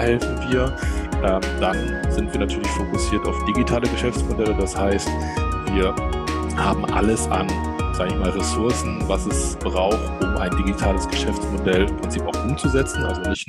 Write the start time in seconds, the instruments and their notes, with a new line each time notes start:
Already playing: analog synth bass C#2, analog synth pad F3 C#4 D#4, synth keys C#4 F4 G#4
0.06 synth pluck F4, closed hi-hat
0.22 analog synth bass C#2, synth keys C#4 F4 G#4, synth pluck D#5, soft synth lead F6, snare, closed hi-hat
0.37 synth pluck G#5, closed hi-hat
0.52 analog synth bass D#2, synth keys C#4 F4 B4, synth pluck C#6, soft synth lead F#6, kick, closed hi-hat
0.67 synth pluck F6, closed hi-hat
0.82 analog synth bass C#2, synth keys C#4 F4 G#4, synth pluck C#6, kick, closed hi-hat
0.97 synth pluck G#5, closed hi-hat
1.12 analog synth bass C#2, synth keys C#4 F4 G#4, synth pluck D#5, kick, closed hi-hat
1.28 synth pluck F4, closed hi-hat
1.43 analog synth bass C#2, synth pluck C#4, synth keys C#4 F4 G#4, soft synth lead F#6, snare, clap, closed hi-hat
1.58 synth pluck G#3, closed hi-hat
1.73 analog synth bass B1, synth pluck D#3, synth keys C#4 F4 B4, soft synth lead G#6, open hi-hat
1.88 synth pluck G#3, closed hi-hat
2.03 analog synth bass C#2, synth pluck D#3, synth keys C#4 F4 G#4, analog synth pad F4, kick, closed hi-hat
2.19 closed hi-hat
2.34 analog synth bass C#2, synth keys C#4 F4 G#4, synth pluck C#4, closed hi-hat
2.49 synth pluck F4, closed hi-hat
2.64 analog synth bass C#2, synth keys C#4 F4 G#4, synth pluck D#5, soft synth lead B5, snare, closed hi-hat
2.79 synth pluck G#5, closed hi-hat
2.94 analog synth bass D#2, synth keys C#4 F4 B4, synth pluck C#6, soft synth lead C#6, kick, open hi-hat
3.09 synth pluck F6, closed hi-hat
3.25 analog synth bass C#2, synth keys C#4 F4 G#4, synth pluck C#6, soft synth lead C#6, closed hi-hat
3.40 synth pluck G#5, closed hi-hat
3.55 analog synth bass C#2, synth keys C#4 F4 G#4, synth pluck D#5, closed hi-hat
3.70 synth pluck F4, closed hi-hat
3.85 analog synth bass C#2, synth keys C#4 F4 A#4, synth pluck C#4, snare, clap, closed hi-hat
4.00 synth pluck G#3, closed hi-hat
4.16 analog synth bass C#2, synth pluck D#3, synth keys C#4 F4 G#4, kick, open hi-hat
4.30 synth pluck G#3, closed hi-hat
4.46 analog synth bass D#2, analog synth pad D#3 A#3 F#4, synth pluck D#3, synth keys D#4 F#4 A#4, clean electric guitar F#4, kick, closed hi-hat
4.61 closed hi-hat
4.76 analog synth bass D#2, synth pluck A#3, synth keys D#4 F#4 A#4, closed hi-hat
4.91 synth pluck F#4, clean electric guitar G#4, closed hi-hat
5.06 analog synth bass D#2, synth keys D#4 F#4 C#5, synth pluck D#5, soft synth lead A#5, snare, closed hi-hat
5.22 synth pluck F#5, closed hi-hat
5.37 analog synth bass F2, synth keys D#4 F#4 A#4, clean electric guitar A#4, synth pluck A#5, soft synth lead D#6, kick, closed hi-hat
5.52 synth pluck F#6, closed hi-hat
5.67 analog synth bass D#2, synth keys D#4 F#4 A#4, clean electric guitar F#4, synth pluck A#5, kick, closed hi-hat
5.82 synth pluck F#5, closed hi-hat
5.97 analog synth bass D#2, synth keys D#4 F#4 C#5, synth pluck D#5, soft synth lead C#6, kick, closed hi-hat
6.13 synth pluck F#4, clean electric guitar G#4, closed hi-hat
6.28 analog synth bass D#2, synth pluck A#3, synth keys D#4 F#4 A#4, clean electric guitar A#4, soft synth lead C#6, snare, clap, closed hi-hat
6.43 synth pluck F#3, closed hi-hat
6.58 analog synth bass C#2, synth pluck D#3, synth keys D#4 F#4 A#4, clean electric guitar A#4, open hi-hat
6.73 synth pluck F#3, closed hi-hat
6.88 analog synth bass D#2, synth pluck D#3, synth keys D#4 F#4 A#4, clean electric guitar F#4, kick, closed hi-hat
7.03 closed hi-hat
7.18 analog synth bass D#2, synth pluck A#3, synth keys D#4 F#4 A#4, closed hi-hat
7.34 synth pluck F#4, clean electric guitar G#4, closed hi-hat
7.49 analog synth bass D#2, synth keys D#4 F#4 A#4, synth pluck D#5, soft synth lead A#5, snare, closed hi-hat
7.64 synth pluck F#5, closed hi-hat
7.79 analog synth bass F2, synth keys D#4 F#4 A#4, clean electric guitar A#4, synth pluck A#5, soft synth lead D#6, kick, closed hi-hat
7.94 synth pluck F#6, closed hi-hat
8.09 analog synth bass D#2, synth keys D#4 F#4 C#5, clean electric guitar A#4, synth pluck A#5, kick, closed hi-hat
8.24 synth pluck F#5, closed hi-hat
8.40 analog synth bass D#2, synth keys D#4 F#4 A#4, clean electric guitar F#4, synth pluck D#5, soft synth lead C#6, closed hi-hat
8.55 synth pluck F#4, closed hi-hat
8.70 analog synth bass D#2, synth pluck A#3, synth keys D#4 F#4 C#5, soft synth lead C#6, snare, clap, closed hi-hat
8.85 synth pluck F#3, closed hi-hat
9.00 analog synth bass B1, synth pluck D#3, synth keys D#4 F#4 A#4, kick, open hi-hat
9.15 synth pluck F#3, closed hi-hat
9.30 analog synth bass C#2, synth pluck D#3, analog synth pad F3 C#4 D#4, synth keys C#4 F4 G#4, kick, closed hi-hat
9.46 closed hi-hat
9.61 analog synth bass C#2, synth pluck C#4, synth keys C#4 F4 B4, closed hi-hat
9.76 synth pluck F4, closed hi-hat
9.91 analog synth bass C#2, synth keys C#4 F4 G#4, synth pluck D#5, soft synth lead D#6, snare, closed hi-hat
10.06 synth pluck G#5, closed hi-hat
10.21 analog synth bass D#2, synth keys C#4 F4 G#4, synth pluck C#6, soft synth lead F6, kick, closed hi-hat
10.37 synth pluck F6, closed hi-hat
10.52 analog synth bass C#2, synth keys C#4 F4 G#4, synth pluck C#6, soft synth lead D#6, kick, closed hi-hat
10.67 synth pluck G#5, closed hi-hat
10.82 analog synth bass C#2, synth keys C#4 F4 G#4, synth pluck D#5, soft synth lead A#5, kick, closed hi-hat
10.97 synth pluck F4, closed hi-hat
11.12 analog synth bass C#2, synth pluck C#4, synth keys C#4 F4 G#4, snare, clap, closed hi-hat
11.28 synth pluck G#3, closed hi-hat
11.43 analog synth bass C#2, synth pluck D#3, synth keys C#4 F4 G#4, open hi-hat
11.58 synth pluck G#3, closed hi-hat
11.73 analog synth bass D#2, synth pluck D#3, synth keys D#4 F#4 A#4, analog synth pad F4 F#4, kick, closed hi-hat
11.88 closed hi-hat
12.03 analog synth bass D#2, synth pluck A#3, synth keys D#4 F#4 G#4, closed hi-hat
12.18 synth pluck F4, closed hi-hat
12.34 analog synth bass D#2, synth keys D#4 F#4 A#4, synth pluck D#5, soft synth lead D#6, snare, closed hi-hat
12.49 synth pluck F#5, closed hi-hat
12.64 analog synth bass F2, synth keys D#4 F#4 A#4, synth pluck A#5, soft synth lead F6, kick, open hi-hat
12.79 synth pluck F6, closed hi-hat
12.94 analog synth bass D#2, synth keys D#4 F#4 A#4, synth pluck A#5, soft synth lead F#6, closed hi-hat
13.09 synth pluck F#5, closed hi-hat
13.24 analog synth bass D#2, synth keys D#4 F#4 A#4, synth pluck D#5, closed hi-hat